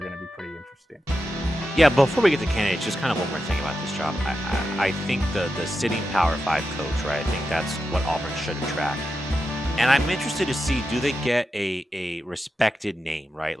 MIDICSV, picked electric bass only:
0, 0, Header, 1, 2, 480
1, 0, Start_track
1, 0, Key_signature, 1, "minor"
1, 0, Tempo, 684151
1, 764, Time_signature, 4, 2, 24, 8
1, 7909, End_track
2, 0, Start_track
2, 0, Title_t, "Picked electric bass"
2, 0, Program_c, 0, 34
2, 771, Note_on_c, 0, 28, 99
2, 995, Note_off_c, 0, 28, 0
2, 1008, Note_on_c, 0, 28, 94
2, 1120, Note_off_c, 0, 28, 0
2, 1248, Note_on_c, 0, 28, 95
2, 1473, Note_off_c, 0, 28, 0
2, 1501, Note_on_c, 0, 28, 106
2, 1720, Note_off_c, 0, 28, 0
2, 1730, Note_on_c, 0, 28, 103
2, 2454, Note_off_c, 0, 28, 0
2, 2454, Note_on_c, 0, 31, 103
2, 2903, Note_off_c, 0, 31, 0
2, 2933, Note_on_c, 0, 35, 91
2, 3156, Note_off_c, 0, 35, 0
2, 3168, Note_on_c, 0, 43, 115
2, 3394, Note_off_c, 0, 43, 0
2, 3411, Note_on_c, 0, 31, 100
2, 3635, Note_off_c, 0, 31, 0
2, 3652, Note_on_c, 0, 31, 118
2, 4341, Note_off_c, 0, 31, 0
2, 4372, Note_on_c, 0, 38, 115
2, 4596, Note_off_c, 0, 38, 0
2, 4608, Note_on_c, 0, 38, 104
2, 4834, Note_off_c, 0, 38, 0
2, 4853, Note_on_c, 0, 38, 94
2, 4963, Note_off_c, 0, 38, 0
2, 5092, Note_on_c, 0, 38, 109
2, 5316, Note_off_c, 0, 38, 0
2, 5330, Note_on_c, 0, 38, 110
2, 5554, Note_off_c, 0, 38, 0
2, 5572, Note_on_c, 0, 38, 112
2, 6261, Note_off_c, 0, 38, 0
2, 6299, Note_on_c, 0, 38, 105
2, 6746, Note_off_c, 0, 38, 0
2, 6771, Note_on_c, 0, 40, 97
2, 6995, Note_off_c, 0, 40, 0
2, 7007, Note_on_c, 0, 50, 110
2, 7232, Note_off_c, 0, 50, 0
2, 7257, Note_on_c, 0, 38, 92
2, 7478, Note_off_c, 0, 38, 0
2, 7489, Note_on_c, 0, 38, 112
2, 7909, Note_off_c, 0, 38, 0
2, 7909, End_track
0, 0, End_of_file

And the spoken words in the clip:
going to be pretty interesting. Yeah, before we get to candidates, just kind of one more thing about this job. I, I, I think the the sitting Power Five coach, right? I think that's what Auburn should attract. And I'm interested to see do they get a a respected name, right?